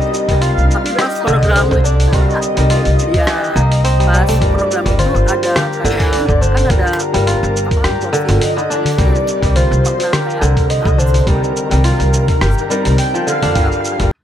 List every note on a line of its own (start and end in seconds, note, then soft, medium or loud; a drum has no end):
0.00 0.24 G3 medium
0.00 0.27 G3 medium
0.00 0.25 C4 medium
0.00 1.24 D4 medium
0.00 0.25 D#4 medium
0.00 0.11 G4 medium
0.00 0.25 A#4 medium
0.00 0.43 D#5 loud
0.00 shaker soft
0.14 shaker medium
0.27 0.48 C2 medium
0.27 2.09 G3 medium
0.27 1.32 G3 medium
0.27 2.10 C4 medium
0.27 2.10 D#5 medium
0.27 kick medium
0.27 open hi-hat soft
0.27 shaker soft
0.31 2.11 A#4 medium
0.41 1.93 F4 medium
0.41 1.00 F5 loud
0.41 open hi-hat medium
0.41 shaker soft
0.57 0.66 C2 medium
0.57 shaker soft
0.71 shaker medium
0.86 open hi-hat soft
0.86 shaker soft
0.98 2.40 G4 medium
0.98 1.57 D#5 loud
0.98 cross-stick medium
0.98 open hi-hat medium
0.98 shaker soft
1.15 shaker soft
1.27 1.64 C2 medium
1.27 1.70 D3 loud
1.27 shaker medium
1.43 kick medium
1.43 open hi-hat soft
1.43 shaker soft
1.56 1.86 C5 medium
1.56 open hi-hat medium
1.56 shaker soft
1.71 2.07 C2 loud
1.71 4.05 D3 medium
1.71 kick loud
1.71 shaker soft
1.84 3.52 D4 medium
1.84 2.14 D5 medium
1.84 shaker medium
2.00 open hi-hat soft
2.00 shaker soft
2.12 2.24 C2 loud
2.12 2.53 G3 medium
2.12 2.56 G3 medium
2.12 2.53 C4 medium
2.12 2.54 A#4 medium
2.12 2.22 D#5 loud
2.12 kick loud
2.12 open hi-hat medium
2.12 shaker soft
2.21 2.30 F5 medium
2.28 3.83 D#5 loud
2.28 shaker soft
2.42 shaker medium
2.55 2.76 C2 medium
2.55 4.37 G3 medium
2.55 3.99 G3 medium
2.55 4.38 C4 medium
2.55 4.39 D#4 medium
2.55 open hi-hat soft
2.55 shaker soft
2.59 4.39 A#4 medium
2.70 4.22 F4 medium
2.70 open hi-hat medium
2.70 shaker soft
2.85 2.95 C2 medium
2.85 open hi-hat soft
2.85 shaker soft
2.99 shaker medium
3.14 kick loud
3.14 open hi-hat soft
3.14 shaker soft
3.27 4.68 G4 medium
3.27 cross-stick medium
3.27 open hi-hat medium
3.27 shaker soft
3.44 shaker soft
3.56 4.21 C2 loud
3.56 4.34 A#3 medium
3.56 shaker medium
3.72 open hi-hat soft
3.72 shaker soft
3.84 5.64 C4 medium
3.84 4.14 D#5 loud
3.84 open hi-hat medium
3.84 shaker soft
4.00 4.12 G3 medium
4.00 open hi-hat soft
4.00 shaker soft
4.13 4.41 G3 medium
4.13 5.00 D5 loud
4.13 shaker medium
4.28 4.38 C2 medium
4.28 6.28 A3 medium
4.28 open hi-hat soft
4.28 shaker soft
4.40 4.53 G1 loud
4.40 4.81 G3 medium
4.40 4.85 G3 medium
4.40 4.82 D4 medium
4.40 4.82 F4 medium
4.40 4.82 A#4 medium
4.40 kick loud
4.40 open hi-hat medium
4.40 shaker soft
4.58 shaker soft
4.71 shaker medium
4.84 5.05 G1 medium
4.84 6.66 G3 medium
4.84 5.89 G3 medium
4.84 6.67 D4 medium
4.84 6.67 F4 medium
4.84 kick medium
4.84 open hi-hat soft
4.84 darbuka ka medium
4.84 darbuka tek medium
4.84 shaker soft
4.88 6.68 A#4 medium
4.98 6.50 F4 medium
4.98 5.57 C5 loud
4.98 open hi-hat medium
4.98 darbuka dum medium
4.98 shaker soft
5.14 5.23 G1 medium
5.14 darbuka tek medium
5.14 shaker soft
5.28 shaker medium
5.43 open hi-hat soft
5.43 shaker soft
5.56 6.98 G4 medium
5.56 6.11 A#4 loud
5.56 cross-stick medium
5.56 open hi-hat medium
5.56 darbuka dum medium
5.56 shaker soft
5.72 shaker soft
5.84 6.21 G1 medium
5.84 6.28 D3 loud
5.84 shaker medium
6.00 kick loud
6.00 open hi-hat soft
6.00 darbuka ka medium
6.00 shaker soft
6.12 6.42 D5 medium
6.12 open hi-hat medium
6.12 shaker soft
6.29 6.64 G1 loud
6.29 8.12 D3 medium
6.29 kick loud
6.29 shaker soft
6.40 8.09 D4 medium
6.40 6.71 C5 medium
6.40 darbuka ka medium
6.40 darbuka dum medium
6.40 shaker medium
6.57 open hi-hat soft
6.57 darbuka ka medium
6.57 shaker soft
6.69 6.81 G1 medium
6.69 7.10 G3 medium
6.69 7.13 G3 medium
6.69 7.10 D4 medium
6.69 7.11 F4 medium
6.69 8.41 A#4 loud
6.69 7.11 A#4 medium
6.69 kick loud
6.69 open hi-hat medium
6.69 shaker soft
6.87 shaker soft
6.99 shaker medium
7.12 7.33 G1 medium
7.12 8.95 G3 medium
7.12 8.18 G3 medium
7.12 8.95 D4 medium
7.12 8.96 F4 medium
7.12 open hi-hat soft
7.12 darbuka ka medium
7.12 darbuka tek medium
7.12 shaker soft
7.16 8.97 A#4 medium
7.27 8.78 F4 medium
7.27 open hi-hat medium
7.27 shaker soft
7.43 7.86 G1 medium
7.43 darbuka tek medium
7.43 shaker soft
7.56 shaker medium
7.71 kick loud
7.71 open hi-hat soft
7.71 shaker soft
7.84 7.95 G2 medium
7.84 9.25 G4 medium
7.84 cross-stick medium
7.84 open hi-hat medium
7.84 shaker soft
8.01 shaker soft
8.13 8.55 D3 loud
8.13 shaker medium
8.28 8.38 G1 loud
8.28 open hi-hat soft
8.28 darbuka ka medium
8.28 shaker soft
8.41 8.71 D#5 loud
8.41 open hi-hat medium
8.41 shaker medium
8.57 9.04 D3 medium
8.57 shaker soft
8.69 10.38 D4 medium
8.69 9.57 D5 loud
8.69 shaker medium
8.85 open hi-hat soft
8.85 darbuka dum medium
8.85 shaker soft
8.97 9.09 C2 loud
8.97 9.39 G3 medium
8.97 9.42 G3 medium
8.97 9.39 C4 medium
8.97 9.39 D#4 medium
8.97 9.39 A#4 medium
8.97 kick loud
8.97 open hi-hat medium
8.97 shaker soft
9.15 shaker soft
9.28 shaker medium
9.41 9.62 C2 medium
9.41 11.23 G3 medium
9.41 10.47 G3 medium
9.41 11.24 C4 medium
9.41 11.24 D#5 medium
9.41 kick medium
9.41 open hi-hat soft
9.41 darbuka ka medium
9.41 darbuka tek medium
9.41 shaker soft
9.45 11.25 A#4 medium
9.55 11.08 F4 medium
9.55 10.13 C5 loud
9.55 open hi-hat medium
9.55 darbuka dum medium
9.55 shaker soft
9.71 9.80 C2 medium
9.71 darbuka tek medium
9.71 shaker soft
9.85 shaker medium
10.00 open hi-hat soft
10.00 shaker soft
10.12 11.54 G4 medium
10.12 10.71 A#4 loud
10.12 cross-stick medium
10.12 open hi-hat medium
10.12 darbuka dum medium
10.12 shaker soft
10.30 shaker soft
10.41 10.78 C2 medium
10.41 10.84 D3 loud
10.41 shaker medium
10.57 kick loud
10.57 open hi-hat soft
10.57 darbuka ka medium
10.57 shaker soft
10.69 10.99 D#5 loud
10.69 open hi-hat medium
10.69 shaker medium
10.85 11.21 C2 medium
10.85 13.20 D3 medium
10.85 kick loud
10.85 shaker soft
10.97 12.66 D4 medium
10.97 11.26 C5 loud
10.97 darbuka ka medium
10.97 darbuka dum medium
10.97 shaker medium
11.14 open hi-hat soft
11.14 darbuka ka medium
11.14 shaker soft
11.26 11.38 C2 loud
11.26 11.67 G3 medium
11.26 11.70 G3 medium
11.26 11.68 C4 medium
11.26 12.94 A#4 loud
11.26 11.68 A#4 medium
11.26 kick loud
11.26 open hi-hat medium
11.26 shaker soft
11.44 shaker soft
11.57 shaker medium
11.69 11.91 C2 medium
11.69 12.68 D#3 medium
11.69 12.67 G3 medium
11.69 12.69 G3 medium
11.69 12.67 C4 medium
11.69 12.68 A#4 medium
11.69 open hi-hat soft
11.69 darbuka ka medium
11.69 darbuka tek medium
11.69 shaker soft
11.84 13.36 F4 medium
11.84 open hi-hat medium
11.84 shaker soft
11.99 12.43 C2 medium
11.99 open hi-hat soft
11.99 darbuka tek medium
11.99 shaker soft
12.13 shaker medium
12.28 kick loud
12.28 open hi-hat soft
12.28 shaker soft
12.41 12.53 G1 medium
12.41 13.83 G4 medium
12.41 cross-stick medium
12.41 open hi-hat medium
12.41 shaker soft
12.58 shaker soft
12.69 12.82 G3 medium
12.69 13.32 G3 medium
12.69 12.82 C4 medium
12.69 12.82 D#4 medium
12.69 12.83 A#4 loud
12.69 darbuka ka soft
12.69 shaker medium
12.84 12.95 C2 loud
12.84 13.52 G3 medium
12.84 13.52 C4 medium
12.84 13.53 D#4 medium
12.84 open hi-hat soft
12.84 darbuka ka medium
12.84 shaker soft
12.88 13.54 A#4 medium
12.98 13.25 G5 loud
12.98 open hi-hat medium
12.98 shaker soft
13.14 13.32 F3 medium
13.14 shaker soft
13.26 13.61 D3 medium
13.26 14.06 F5 loud
13.26 shaker medium
13.42 13.52 F2 medium
13.42 14.11 D4 loud
13.42 open hi-hat soft
13.42 darbuka dum medium
13.42 shaker soft
13.54 13.67 G1 loud
13.54 13.96 G3 medium
13.54 13.99 G3 medium
13.54 13.96 D4 medium
13.54 13.96 F4 medium
13.54 13.97 A#4 medium
13.54 kick loud
13.54 open hi-hat medium
13.54 shaker soft
13.72 shaker soft
13.85 shaker medium
13.98 14.11 G1 medium
13.98 14.11 D3 medium
13.98 14.11 G3 medium
13.98 14.11 F4 medium
13.98 14.11 A#4 medium
13.98 kick medium
13.98 open hi-hat soft
13.98 darbuka ka medium
13.98 darbuka tek medium
13.98 shaker soft
14.06 14.11 F5 medium